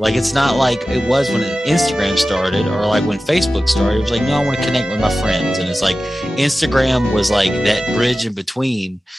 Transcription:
X:1
M:4/4
L:1/8
Q:"Swing" 1/4=146
K:G
V:1 name="Violin"
z B2 d e4 | =f d2 c B3 z | z B2 d e4 | f e e _e ^c3 z |
z B2 d e4 |]
V:2 name="Clarinet"
z G2 B B4 | d A2 A G3 z | z G2 B c4 | ^c c c B ^A3 z |
z F2 B B4 |]
V:3 name="Steel-string acoustic guitar"
[G,B,EG] z [G,B,EG] z [G,B,EG] z [G,B,EG] z | [D,=F,CDA] z [D,F,CDA] z [D,F,B,DG] z [D,F,B,DG] z | [C,G,B,EG] z [C,G,B,EG] z [C,G,B,EG] z [C,G,B,EG] z | [F,^CE^A] z [F,CEA] z [F,CEA] z [F,CEA] z |
[B,,F,A,DFB] z [B,,F,A,DFB] z [B,,F,A,DFB] z [B,,F,A,DFB] z |]
V:4 name="Steel-string acoustic guitar"
[G,B,EG] z [G,B,EG] z [G,B,EG] z [G,B,EG] z | [D,=F,CDA] z [D,F,CDA] z [D,F,B,DG] z [D,F,B,DG] z | [C,G,B,EG] z [C,G,B,EG] z [C,G,B,EG] z [C,G,B,EG] z | [^C,E,^A,^CF] z [C,E,A,CF] z [C,E,A,CF] z [C,E,A,CF] z |
[B,,F,A,DF] z [B,,F,A,DF] z [B,,F,A,DF] z [B,,F,A,DF] z |]
V:5 name="Upright bass" clef=bass
G,,,4 D,,4 | D,,4 G,,,4 | C,,4 G,,,4 | F,,,2 F,,,2 _A,,,2 ^A,,,2 |
B,,,4 F,,,4 |]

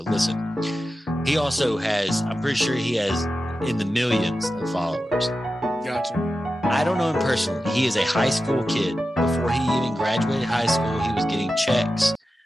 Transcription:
X:1
M:4/4
L:1/8
Q:"Swing" 1/4=119
K:A
V:1 name="Upright piano"
z8 | z8 | [EAc] B2 c [AB^d] f [dfa] [=deg]- | [deg] f [deg] f [GBe] d c B |
[Ace] [EAc]2 d [GBe] g [egb] [cea]- | [cea] g [cea] g f e d c |]
V:2 name="Upright piano" clef=bass
[A,,,A,,]2 [E,CA]2 [E,,,E,,]2 [E,CA]2 | [A,,,A,,]2 [E,CA]2 [E,,,E,,]2 [E,CA]2 | [A,,,A,,]2 [E,CA]2 [B,,,B,,]2 [A,B,F]2 | [E,,G,]2 [G,,B,]2 [F,,A,]2 [G,,B,]2 |
[A,,,A,,]2 [E,A,C]2 [E,,,E,,]2 [E,G,D]2 | [A,,,A,,]2 [E,,,E,,]2 [E,A,C]2 [A,,,A,,]2 |]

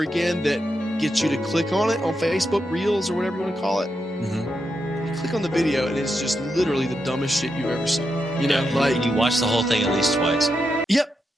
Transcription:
X:1
M:6/8
L:1/8
Q:3/8=56
K:F#m
V:1 name="Violin"
c d c B A G | B3 A3 | G3 ^B3 | c3 e d c |
B6 |]
V:2 name="Grand piano"
[F,,CFA]3 [G,,C^EB]3 | F,,3 [CFA]3 | [C,,CG]3 [^D,,^B,FG]3 | C,,3 [CEG]3 |
[D,,B,FB]3 [B,,,B,FA]3 |]
V:3 name="Cello"
A,3 C3 | B,2 A, F,3 | E,3 G,3 | F,2 E, E,3 |
B,3 D2 E |]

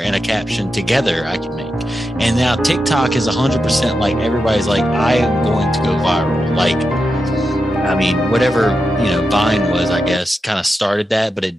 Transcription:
X:1
M:4/4
L:1/16
Q:1/4=71
K:Eb
V:1 name="Violin section"
z16 | c4 B2 d2 c4 B2 d2 | c4 e4 d8 |]
V:2 name="Viola section"
z16 | z2 [EG]4 [EG]4 [EG]4 [EG]2 | [EG]2 [EG]4 [EG]4 [EG]4 [EG]2 |]
V:3 name="Grand piano"
z16 | e6 f2 g2 a2 b4 | c'4 g4 f4 e4 |]
V:4 name="Grand piano"
B,,,2 B,,2 [EG]2 B,2 B,,,2 F,,2 [DA]2 B,2 | E,, B,, E B,, E B,, B, E E,, B,, E B,, E B,, B, E | C,, G,, E G,, E G,, C E C,, G,, E G,, E G,, C E |]
V:5 name="Cello section" clef=bass
z16 | E,4 E,4 E,4 E,4 | C,4 C,4 C,4 C,4 |]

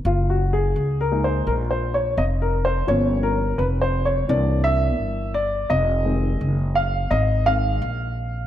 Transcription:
X:1
M:4/4
L:1/8
Q:"Swing 16ths" 1/4=85
K:Gblyd
V:1 name="Upright piano"
(3F G A- (3A B c (3B c d (3e B c | d B (3_c =c d =d =e2 d | e3 f e f3 |]
V:2 name="Upright piano"
z3 [A,B,E] z4 | [F,B,D] z3 [=E,B,=D]3 z | z [E,A,C] z3 [E,A,C] z2 |]
V:3 name="Upright bass" clef=bass
G,,,2 D,,2 B,,,2 F,,,2 | =G,,,2 F,,,2 C,,2 G,,,2 | F,,,2 G,,,2 A,,,2 B,,,2 |]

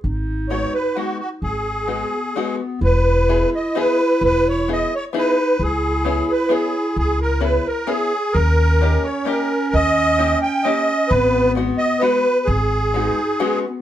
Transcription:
X:1
M:3/4
L:1/8
Q:1/4=130
K:G#m
V:1 name="Accordion"
z2 c B F F | G4- G z | B3 d B2 | B c d c B2 |
G3 B G2 | G A B A G2 | A3 c A2 | d3 =g d2 |
B2 z d B2 | G4- G z |]
V:2 name="Five-string banjo"
z2 [G,B,DF] z [G,B,DF] z | z2 [G,B,DF] z [G,B,DF] z | z2 [B,DEG] z [B,DEG] z | z2 [B,DEG] z [B,DEG] z |
z2 [B,CEG] z [B,CEG] z | z2 [B,CEG] z [B,CEG] z | z2 [A,CD=G] z [A,CDG] z | z2 [A,CD=G] z [A,CDG] z |
z2 [G,B,DF] z [G,B,DF] z | z2 [G,B,DF] z [G,B,DF] z |]
V:3 name="Clarinet"
D6- | D z B,2 B,2 | E6- | E4 D2 |
E6- | E4- E z | C6- | C6 |
B,6- | B, z D2 C B, |]
V:4 name="Upright bass" clef=bass
G,,,4 z2 | G,,,4 z2 | E,,,4 z2 | E,,,4 z2 |
C,,4 z2 | C,,4 z2 | D,,4 z2 | D,,4 z2 |
G,,,4 z2 | G,,,4 z2 |]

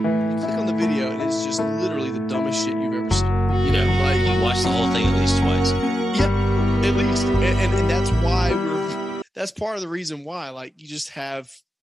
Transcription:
X:1
M:4/4
L:1/16
Q:1/4=78
K:Amix
V:1 name="Ambient pad"
z16 | [^Afc']16 | [Geb]16 |]
V:2 name="Cello"
A,2 A,4 z8 z2 | z2 F6 C2 C4 C2 | B,12 z4 |]
V:3 name="Clean electric guitar"
[A,,A,B,E] A, B, A, B, E A, E [A,,E] A, B, A, B, E A, E | [F,,F] ^A, C A, C F A, F [F,,F] A, C A, C F A, F | [G,G] B, E B, E G B, G [G,G] B, E B, E G B, G |]
V:4 name="Grand piano" clef=bass
[E,E]2 E2 A,2 E2 A,4 E4 | F,2 F,2 F,2 F,2 F,4 F,4 | G,2 G,2 G,2 G,2 G,4 G,4 |]
V:5 name="Fingered electric bass" clef=bass
z16 | F,,,3 F,,,6- F,,, F,,,4 z2 | G,,,6 G,,,4 A,,,2 z4 |]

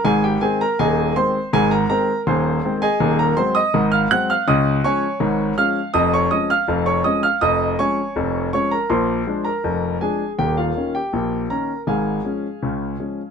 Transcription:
X:1
M:2/4
L:1/16
Q:1/4=81
K:Ab
V:1 name="Grand piano"
[Aa] [Gg] [Aa] [Bb] [Aea]2 [cc']2 | [Aa] [Bb] [Bb]2 [cac']3 [Aea]- | [K:Db] [Aea] [Bb] [cc'] [ee']2 [ff'] [gg'] [ff'] | [ee']2 [dad']4 [ff']2 |
[ee'] [dd'] [ee'] [ff']2 [dd'] [ee'] [ff'] | [ee']2 [dad']4 [dd'] [Bb] | [cc']3 [Bb]3 [Aa]2 | [=G=g] [Ff]2 [Gg]3 [Bb]2 |
[Afa]8 |]
V:2 name="Grand piano" clef=bass
[A,,,A,,]2 [E,A,C]2 [E,,,E,,]2 [E,A,C]2 | [A,,,A,,]2 [E,A,C]2 [E,,,E,,]2 [E,A,C]2 | [K:Db] [E,,,E,,]2 [G,A,C]2 [A,,,A,,]2 [G,A,C]2 | [D,,D,]2 [F,A,D]2 [A,,,A,,]2 [F,A,D]2 |
[F,,,F,,]2 [F,A,D]2 [F,,,F,,]2 [F,A,D]2 | [F,,,F,,]2 [F,A,D]2 [F,,,F,,]2 [F,A,D]2 | [B,,,B,,]2 [F,A,=D]2 [F,,,F,,]2 [F,A,D]2 | [E,,,E,,]2 [E,B,D]2 [B,,,B,,]2 [E,B,D]2 |
[A,,,A,,]2 [F,A,D]2 [D,,D,]2 [F,A,D]2 |]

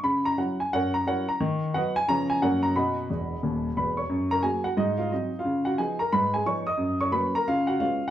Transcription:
X:1
M:4/4
L:1/16
Q:"Swing" 1/4=178
K:B
V:1 name="Upright piano"
b2 a2 f2 g2 [Acf]2 a2 [Acf]2 a2 | z4 [Bdf]2 g2 a2 g2 [Acf]2 a2 | [dfb]12 [Bb]2 [cc']2- | [K:F#] [cc']2 [Aa]2 [Gg]2 [Ff]2 [Dd]2 [Ee]2 [Dd]3 [Ee]- |
[Ee]2 [Ff]2 [Gg]2 [Aa]2 [Bb]2 [Gg]2 [cc']2 [dd']2- | [dd']2 [cc']2 [Bb]2 [Aa]2 [Ee]2 [Ff]2 [Ee]3 z |]
V:2 name="Upright piano" clef=bass
C,4 [F,CE]4 F,,4 [F,CE]4 | D,4 [F,B,F]4 [C,^E,B,C]4 [F,,F,A,C]4 | B,,4 [E,,,E,,]4 [D,,,D,,]4 [E,,,E,,]4 | [K:F#] F,,4 [F,A,F]4 G,,4 [F,^B,]4 |
C,4 [E,B,D]4 G,,4 [E,B,D]4 | F,,4 [F,A,C]4 C,4 [G,B,C]4 |]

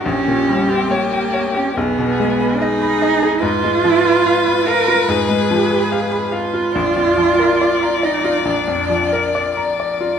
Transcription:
X:1
M:4/4
L:1/16
Q:1/4=71
K:G#dor
V:1 name="Violin"
=G8 ^G4 G4 | [K:Bbphr] c16 | =d16 |]
V:2 name="Grand piano"
_B,,, _B,, =G, =G _d =g d G =B,,, =B,, ^G, B ^d b d ^G | [K:Bbphr] A,, A, F, c f c' f F A,, A, F, c f c' f F | B,,, F,, F, B =d b d F B,,, F,, F, B d b d F |]
V:3 name="Cello"
_D3 ^B, _B,3 D =B,4 ^D4 | [K:Bbphr] F6 B2 A6 F2- | F6 E2 =D4 z4 |]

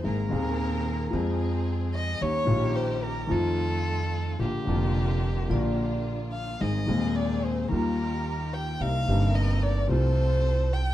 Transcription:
X:1
M:4/4
L:1/16
Q:1/4=110
K:Eb
V:1 name="Violin"
B12 z2 e2 | _d4 c2 B2 =A8 | G12 z2 f2 | e4 d2 c2 B6 g2 |
f4 e2 d2 c6 g2 |]
V:2 name="Vibraphone"
z16 | z16 | z4 B4 d4- d z3 | z16 |
z16 |]
V:3 name="String section"
[CAB]2 [CAB]6 [CFA]8 | [_DEG]2 [DEG]6 [=A,EF]8 | [B,DF]2 [B,DF]6 [B,DF]8 | [CEA]2 [CEA]6 [EFG]8 |
[CEB]2 [CEB]6 [CF=A]8 |]
V:4 name="Grand piano" clef=bass
[A,,,A,,E,B,CA]2 [E,,,E,,E,B,CA]6 [F,,F,A,CA]8 | [E,,E,B,_DG]2 [B,,,B,,E,B,DG]6 [F,,E,F,=A,CF]8 | [B,,,B,,D,F,B,F]2 [F,,,F,,D,F,B,F]6 [B,,,B,,D,F,B,F]8 | [A,,,A,,E,A,CA]2 [E,,,E,,E,A,CA]6 [E,,E,G,B,F]8 |
[C,,C,G,B,E]2 [G,,,G,,C,G,B,E]6 [C,,C,F,=A,F]8 |]
V:5 name="Upright bass" clef=bass
A,,,2 E,,6 F,,8 | E,,2 B,,,6 F,,8 | B,,,2 F,,,6 B,,,8 | A,,,2 E,,6 E,,8 |
C,,2 G,,,6 C,,8 |]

